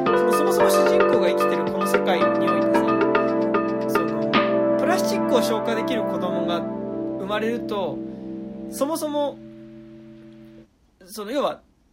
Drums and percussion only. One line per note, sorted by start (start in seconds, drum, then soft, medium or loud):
0.06 kick loud
0.06 high agogo medium
0.06 shaker medium
0.20 shaker medium
0.33 high agogo medium
0.33 shaker medium
0.47 shaker medium
0.60 kick medium
0.60 low woodblock medium
0.60 shaker medium
0.74 high agogo medium
0.74 shaker medium
0.86 cross-stick medium
0.86 shaker medium
1.00 cross-stick loud
1.00 high agogo medium
1.00 shaker medium
1.13 kick loud
1.13 shaker medium
1.27 shaker medium
1.40 high agogo medium
1.40 shaker medium
1.54 shaker medium
1.67 kick medium
1.67 shaker medium
1.81 high agogo medium
1.81 shaker soft
1.94 cross-stick loud
1.94 shaker medium
2.08 shaker soft
2.21 high agogo medium
2.21 shaker medium
2.35 shaker medium
2.47 high agogo medium
2.47 shaker medium
2.61 shaker medium
2.74 low woodblock medium
2.74 shaker medium
2.88 high agogo medium
2.88 shaker soft
3.01 cross-stick medium
3.01 shaker medium
3.15 cross-stick loud
3.15 high agogo medium
3.15 shaker medium
3.28 shaker medium
3.41 shaker medium
3.54 cross-stick medium
3.54 high agogo medium
3.54 shaker medium
3.68 shaker medium
3.81 shaker medium
3.95 cross-stick medium
3.95 high agogo medium
3.95 shaker soft
4.08 shaker medium
4.22 shaker soft
4.35 snare medium
4.35 clap medium
4.35 high agogo medium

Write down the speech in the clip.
そのそもそも主人公が生きてるこの世界においてさ、その、プラスチックを消化できる子供が生まれると、そもそも、その要は、